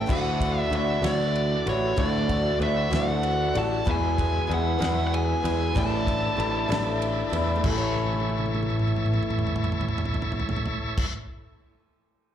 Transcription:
0.07 D2 D3 E3 A3 D4 E4 F#4 A4 D5 E5, kick, crash
0.11 F#5
0.40 A3 E4 F#4, kick, ride
0.59 E5
0.70 D2 D3 A3 D4 E4 F#4 D5, ride
0.76 E5
1.02 D2 D3 E3 A3 D4 E4 F#4 D5, snare, ride
1.36 ride
1.66 A1 A3 D4 E4 F#4 C#5, ride
1.96 D2 D3 E3 A3 D4 E4 F#4 D5, kick, ride
2.28 A3 E4 F#4, kick, ride
2.60 D2 D3 A3 D4 E4 F#4 D5 E5, ride
2.90 D2 E3 A3 D4 E4 F#4 D5, snare, ride
2.95 D3 F#5
3.23 ride
3.54 A1 A3 D4 E4 F#4 D5, ride
3.58 A5
3.86 E2 B2 E3 G#3 B3 E4 G#4 B4 E5, kick, ride
3.91 G#5
4.17 E3 G#3 B3 G#4, kick, ride
4.48 E2 E3 G#3 B3 E4 G#4 B4, ride
4.54 F#5
4.79 E2 B2 E3 G#3 B3 E4 G#4 B4, ride
4.83 F#5, snare
5.07 F#5
5.14 G#5, ride
5.42 E2 E3 G#3 B3 E4 G#4 B4, ride
5.74 A1 A2 D3 A3 D4 E4 A4 D5 E5, kick, ride
5.78 A5
6.04 A3 D4 E4, kick, ride
6.35 A1 D3 A3 D4 E4
6.39 D5, ride
6.68 A1 A2 D3 A3 D4 E4 D5
6.72 snare, ride
7.02 ride
7.29 E2 D4 E4 D5, ride
7.35 A3
7.56 A3
7.63 A1 A2 E3 A3 C#4 E4 A4 C#5 E5, kick, crash
7.67 E4 A4
7.78 C#5
7.95 high tom
8.04 high tom
8.13 high tom
8.20 high tom
8.29 high tom
8.38 high tom
8.46 high tom
8.55 high tom
8.63 high tom
8.70 mid tom
8.79 mid tom
8.88 mid tom
8.96 mid tom
9.06 mid tom
9.14 mid tom
9.23 mid tom
9.30 mid tom
9.39 mid tom
9.47 mid tom
9.56 mid tom
9.64 mid tom
9.72 mid tom
9.81 mid tom
9.88 mid tom
9.98 mid tom
10.05 floor tom
10.14 floor tom
10.22 floor tom
10.32 floor tom
10.40 floor tom
10.49 floor tom
10.56 floor tom
10.66 floor tom
10.98 kick, crash

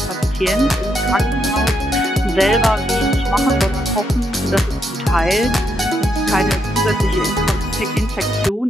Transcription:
Already playing: D#3 F#3 B3
0.11 closed hi-hat, tambourine
0.23 kick, closed hi-hat, tambourine
0.35 closed hi-hat, tambourine
0.47 G#1 D#5, clap, open hi-hat, tambourine
0.59 closed hi-hat, tambourine
0.71 kick, clap, closed hi-hat, tambourine
0.83 G#1, closed hi-hat, tambourine
0.95 F#5, open hi-hat, tambourine
1.08 closed hi-hat, tambourine
1.19 F#1 C#3 A#3 A#4 G#5, kick, closed hi-hat, tambourine
1.32 C#4, closed hi-hat
1.44 C#4, open hi-hat, tambourine
1.56 C#2 C#4, closed hi-hat, tambourine
1.68 G#4, kick, clap, closed hi-hat, tambourine
1.80 C#4, closed hi-hat, tambourine
1.92 F#1 C#4 F#5, open hi-hat, tambourine
2.04 F#4, closed hi-hat, tambourine
2.16 C#4, kick, closed hi-hat, tambourine
2.29 E4, closed hi-hat, tambourine
2.40 F#1 C#4, open hi-hat, tambourine
2.49 G#5
2.53 A#4, closed hi-hat, tambourine
2.65 C#4 F#5, kick, clap, closed hi-hat, tambourine
2.77 F#1 C#4, closed hi-hat, tambourine
2.89 A#4 F#5, open hi-hat, tambourine
3.01 C#4, closed hi-hat, tambourine
3.13 F#1 E3, kick, closed hi-hat, tambourine
3.25 B4, closed hi-hat, tambourine
3.37 C#4, open hi-hat, tambourine
3.50 C#2 C#5, closed hi-hat, tambourine
3.61 kick, clap, closed hi-hat, tambourine
3.74 C#4, closed hi-hat, tambourine
3.86 F#1, open hi-hat, tambourine
3.98 closed hi-hat, tambourine
4.10 kick, closed hi-hat, tambourine
4.22 closed hi-hat, tambourine
4.34 F#1, clap, open hi-hat, tambourine
4.46 closed hi-hat, tambourine
4.58 kick, clap, closed hi-hat, tambourine
4.70 C#2, closed hi-hat, tambourine
4.82 open hi-hat, tambourine
4.95 closed hi-hat, tambourine
5.06 G#1 D#3 G#3 B3 G#4 G#5 D#6 D#7, kick, closed hi-hat, tambourine
5.19 G#3, closed hi-hat
5.31 G#3, open hi-hat, tambourine
5.43 D#1 G#3, closed hi-hat, tambourine
5.55 F#4, kick, clap, closed hi-hat, tambourine
5.67 G#3, closed hi-hat, tambourine
5.79 G#1 G#3 F#5, open hi-hat, tambourine
5.91 E4, closed hi-hat, tambourine
6.03 G#3 G#5, kick, closed hi-hat, tambourine
6.16 D#4, closed hi-hat, tambourine
6.28 G#1 G#3, open hi-hat, tambourine
6.40 G#4, closed hi-hat, tambourine
6.52 G#3, kick, clap, closed hi-hat, tambourine
6.64 G#1 G#3, closed hi-hat, tambourine
6.76 G#4 B5, open hi-hat, tambourine
6.88 G#3, closed hi-hat, tambourine
7.00 G#1 F#3 G#3 B5, kick, closed hi-hat, tambourine
7.12 F#4, closed hi-hat, tambourine
7.24 G#3, open hi-hat, tambourine
7.37 D#1 G#4, closed hi-hat, tambourine
7.49 G#3, kick, clap, closed hi-hat, tambourine
7.61 G#3, closed hi-hat, tambourine
7.73 G#1, open hi-hat, tambourine
7.85 closed hi-hat, tambourine
7.97 kick, closed hi-hat, tambourine
8.09 closed hi-hat, tambourine
8.21 G#1 D#5, clap, open hi-hat, tambourine
8.33 closed hi-hat, tambourine
8.45 kick, clap, closed hi-hat

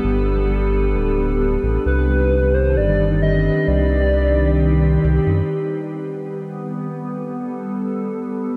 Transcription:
Already playing: G3 B3 D4 A4 B4
0.04 G1 G3
0.15 B3
0.38 G3
0.49 G3
0.61 D4
0.72 D4
0.84 G3
0.95 D1 B3
1.18 G3
1.29 G3
1.40 D4
1.52 D4
1.63 A1 G3
1.75 B3
1.86 C2 D#3 B4
1.97 G3
2.09 G3
2.16 C4 D#4
2.31 D#4
2.43 G3
2.54 D4 C5
2.77 G1 G3 D5
2.88 G3
3.00 D#4
3.11 D#4 G4
3.22 G3 D#5
3.34 D4
3.56 G3
3.68 C2 G3 D5
3.79 D#4
3.90 D#4
4.02 G3
4.13 D4
4.36 G3
4.47 G3
4.59 D#4
4.70 D#4
4.81 C5
5.04 C2 G4
5.16 C4
5.27 F#2 D#4
5.50 G3
5.57 B3
6.67 A4

